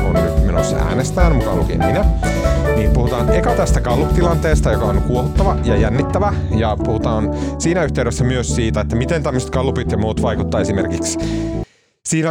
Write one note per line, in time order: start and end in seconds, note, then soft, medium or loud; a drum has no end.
0.07 0.54 D2 medium
0.15 0.42 B3 medium
0.15 0.42 D4 medium
0.15 0.42 G4 medium
0.15 0.55 C#5 medium
0.15 0.55 E5 loud
0.15 cross-stick medium
0.15 closed hi-hat medium
0.15 low conga medium
0.27 closed hi-hat medium
0.37 kick loud
0.37 closed hi-hat medium
0.37 high conga medium
0.37 low conga medium
0.56 0.77 G1 loud
0.56 0.64 B3 medium
0.56 0.65 D4 medium
0.56 0.65 F#4 medium
0.56 0.97 C#5 medium
0.56 0.95 E5 medium
0.56 cross-stick medium
0.56 closed hi-hat medium
0.69 0.81 B3 medium
0.69 0.81 D4 medium
0.69 0.82 G4 medium
0.69 closed hi-hat medium
0.69 high conga medium
0.79 1.17 G#1 medium
0.79 kick medium
0.79 closed hi-hat medium
0.90 1.20 B3 medium
0.90 1.21 D4 medium
0.90 1.21 F#4 medium
0.90 cross-stick medium
0.90 high conga medium
0.99 closed hi-hat medium
0.99 low conga medium
1.11 closed hi-hat medium
1.18 1.39 A1 loud
1.18 1.79 C#5 medium
1.18 1.83 F#5 medium
1.18 kick loud
1.18 closed hi-hat medium
1.40 1.47 C#4 medium
1.40 1.47 E4 medium
1.40 1.48 A4 medium
1.40 cross-stick medium
1.40 closed hi-hat medium
1.51 1.71 A1 medium
1.51 1.70 C#4 medium
1.51 1.70 E4 medium
1.51 1.71 A4 medium
1.51 closed hi-hat medium
1.62 kick medium
1.62 closed hi-hat medium
1.62 high conga medium
1.72 2.19 E2 medium
1.80 2.07 C#4 medium
1.80 2.07 E4 medium
1.80 2.08 A4 medium
1.80 2.21 E5 medium
1.80 2.24 G5 loud
1.80 cross-stick medium
1.80 closed hi-hat medium
1.80 low conga medium
1.93 closed hi-hat medium
2.03 kick loud
2.03 closed hi-hat medium
2.03 high conga medium
2.03 low conga medium
2.23 2.43 A1 medium
2.23 2.30 C#4 medium
2.23 2.31 E4 medium
2.23 2.31 A4 medium
2.23 2.44 D5 medium
2.23 2.45 F#5 medium
2.23 cross-stick medium
2.23 closed hi-hat medium
2.34 2.46 C#4 medium
2.34 2.47 E4 medium
2.34 2.47 B4 medium
2.34 closed hi-hat medium
2.34 high conga medium
2.44 2.83 C#2 medium
2.44 2.65 C#5 medium
2.44 2.66 E5 medium
2.44 kick medium
2.44 closed hi-hat medium
2.55 2.86 C#4 medium
2.55 2.86 E4 medium
2.55 2.87 B4 medium
2.55 cross-stick medium
2.55 high conga medium
2.64 3.24 A4 medium
2.64 3.29 D5 medium
2.64 closed hi-hat medium
2.64 low conga medium
2.76 closed hi-hat medium
2.85 3.05 D2 loud
2.85 kick loud
2.85 closed hi-hat medium
3.06 3.13 D4 medium
3.06 3.13 F#4 medium
3.06 3.13 A4 medium
3.06 cross-stick medium
3.06 closed hi-hat medium
3.16 3.37 D2 medium
3.16 3.35 D4 medium
3.16 3.36 F#4 medium
3.16 3.36 A4 medium
3.16 closed hi-hat medium
3.28 3.47 A4 medium
3.28 3.47 E5 medium
3.28 kick medium
3.28 closed hi-hat medium
3.28 high conga medium
3.39 3.86 A1 medium
3.47 3.73 D4 medium
3.47 3.73 F#4 medium
3.47 3.74 A4 medium
3.47 3.87 B4 medium
3.47 3.86 D5 medium
3.47 cross-stick medium
3.47 closed hi-hat medium
3.47 low conga medium
3.60 closed hi-hat medium
3.69 kick loud
3.69 closed hi-hat medium
3.69 high conga medium
3.69 low conga medium
3.88 4.09 D2 medium
3.88 3.96 D4 medium
3.88 3.96 F#4 medium
3.88 3.97 B4 medium
3.88 cross-stick medium
3.88 closed hi-hat medium
3.88 high conga medium
4.00 4.12 D4 medium
4.00 4.13 F#4 medium
4.00 4.13 A4 medium
4.00 closed hi-hat medium
4.00 high conga medium
4.10 4.49 D2 medium
4.10 kick medium
4.10 closed hi-hat medium
4.20 4.51 D4 medium
4.20 4.52 F#4 medium
4.20 4.52 A4 loud
4.20 cross-stick medium
4.20 high conga medium
4.30 closed hi-hat medium
4.30 low conga medium
4.42 closed hi-hat medium
4.52 4.81 D2 medium
4.52 kick loud
4.52 closed hi-hat medium
4.63 high conga medium
4.72 4.79 D4 medium
4.72 4.79 F#4 medium
4.72 4.79 A4 medium
4.72 closed hi-hat medium
4.72 low conga medium
4.83 5.03 D2 medium
4.83 5.02 D4 medium
4.83 5.03 F#4 medium
4.83 5.03 A4 medium
4.83 closed hi-hat medium
4.83 high conga medium
4.94 kick medium
4.94 closed hi-hat medium
5.04 5.33 D2 medium
5.14 5.33 D4 medium
5.14 5.33 F#4 medium
5.14 5.34 A4 medium
5.14 closed hi-hat medium
5.14 high conga medium
5.14 low conga medium
5.26 closed hi-hat medium
5.35 5.65 D2 medium
5.35 kick loud
5.35 snare medium
5.46 5.58 D4 medium
5.46 5.58 F#4 medium
5.46 5.59 A4 medium
5.56 high tom medium
5.56 high conga medium
5.66 5.86 D2 medium
5.66 5.85 D4 medium
5.66 5.86 F#4 medium
5.66 5.86 B4 medium
5.66 high tom medium
5.76 5.98 B3 medium
5.76 kick medium
5.76 mid tom medium
5.87 6.07 A1 medium
5.96 6.83 C#4 medium
5.96 6.19 D4 medium
5.96 6.19 F#4 medium
5.96 6.20 A4 medium
5.96 floor tom medium
5.96 low conga medium
6.10 floor tom medium
6.17 6.48 D2 medium
6.29 6.42 D4 medium
6.29 6.42 F#4 soft
6.29 6.42 A4 medium
6.50 6.79 D2 medium
6.50 6.69 D4 medium
6.50 6.70 F#4 medium
6.50 6.70 B4 medium
6.80 7.01 D2 medium
6.80 7.07 D4 medium
6.80 7.02 E4 medium
6.80 7.07 F#4 soft
6.80 7.07 A4 medium
7.00 7.82 D2 medium
7.00 7.10 D4 medium
7.22 7.44 D4 medium
7.22 7.30 D4 medium
7.22 7.30 F#4 medium
7.22 7.31 A4 medium
7.34 7.53 D4 medium
7.34 7.53 F#4 medium
7.34 7.54 B4 medium
7.42 7.65 C#4 medium
7.63 8.44 B3 medium
7.63 7.84 D4 medium
7.63 7.84 F#4 medium
7.63 7.85 B4 medium
7.86 8.16 D2 medium
7.97 8.09 B3 medium
7.97 8.10 D4 medium
7.97 8.10 G4 medium
8.18 8.47 D2 medium
8.18 8.37 B3 medium
8.18 8.37 D4 medium
8.18 8.38 G4 medium
8.48 8.68 D2 medium
8.48 8.74 B3 medium
8.48 8.74 D4 medium
8.48 8.75 A4 medium
8.69 9.49 D2 medium
8.90 8.97 B3 medium
8.90 8.98 D4 medium
8.90 8.98 E4 medium
9.02 9.21 B3 medium
9.02 9.21 D4 medium
9.02 9.21 E4 medium
9.33 9.52 B3 medium
9.33 9.52 D4 medium
9.33 9.53 G4 medium
9.54 9.83 E2 medium
9.65 9.77 B3 medium
9.65 9.78 E4 medium
9.65 9.78 G4 medium
9.85 10.14 E2 medium
9.85 10.05 B3 medium
9.85 10.05 E4 medium
9.85 10.05 F#4 medium
10.16 10.36 E2 medium
10.16 10.39 A3 medium
10.16 10.42 B3 medium
10.16 10.42 E4 medium
10.16 10.43 G4 medium
10.36 11.17 E2 medium
10.36 10.59 B3 medium
10.58 10.65 B3 medium
10.58 10.80 D4 medium
10.58 10.66 E4 medium
10.58 10.66 G4 medium
10.69 10.88 B3 medium
10.69 10.89 E4 medium
10.69 10.89 G4 medium
10.79 10.98 E4 medium
11.00 11.19 B3 medium
11.00 11.07 E4 medium
11.00 11.19 E4 medium
11.00 11.20 A4 medium
11.08 11.14 E4 medium
11.15 11.22 E4 medium
11.21 11.51 A1 medium
11.21 11.30 E4 medium
11.31 11.45 A3 medium
11.31 11.45 D4 medium
11.31 11.36 E4 medium
11.31 11.45 E4 medium
11.37 11.42 E4 medium
11.43 11.52 E4 medium
11.53 11.63 A1 medium
11.53 11.63 A3 medium
11.53 11.63 D4 medium
11.53 11.63 F#4 medium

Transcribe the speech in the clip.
on nyt menossa äänestään, mukaan lukien minä, niin puhutaan eka tästä Gallup-tilanteesta, joka on kuohuttava ja jännittävä, ja puhutaan siinä yhteydessä myös siitä, että miten tämmöiset Gallupit ja muut vaikuttaa esimerkiksi Siinä